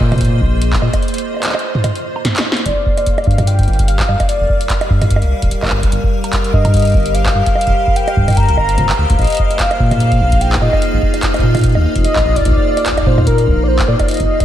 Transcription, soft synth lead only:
2.66 3.28 D5 medium
3.27 3.49 F5 loud
3.47 3.87 G5 loud
3.88 4.26 F5 loud
4.29 4.86 D5 medium
6.53 7.16 D#5 medium
7.15 7.55 F5 medium
7.55 7.98 F5 loud
7.96 8.39 G5 loud
8.37 8.57 A#5 loud
8.58 8.95 A#5 loud
9.19 9.61 D#5 loud
9.60 10.00 F5 loud
10.01 10.43 F5 medium
10.41 10.63 G5 medium
10.62 11.02 D#5 medium
12.04 12.38 D#5 loud
12.36 13.08 D5 loud
13.07 13.26 C5 loud
13.27 13.46 A#4 medium
13.47 13.65 A#4 medium
13.63 13.69 D5 medium
13.68 13.90 C5 loud
13.88 14.10 D5 loud
14.09 14.45 D#5 loud

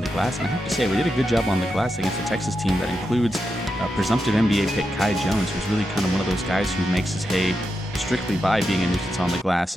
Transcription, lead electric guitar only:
0.40 0.55 F#5 loud
0.57 0.72 C#5 loud
0.73 0.88 F#5 medium
0.90 1.05 F#5 loud
1.09 1.22 C#5 medium
1.23 1.38 F#5 medium
1.39 1.54 F#5 loud
1.56 1.71 C#5 loud
1.71 2.02 F#5 medium
2.05 3.32 G#5 loud
3.68 4.63 B5 loud
4.68 4.99 G#5 loud
5.01 5.32 G#5 loud

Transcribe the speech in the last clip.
the glass, and I have to say, we did a good job on the glass against the Texas team that includes a presumptive NBA pick Kai Jones, who's really kind of one of those guys who makes his hay strictly by being a nuisance on the glass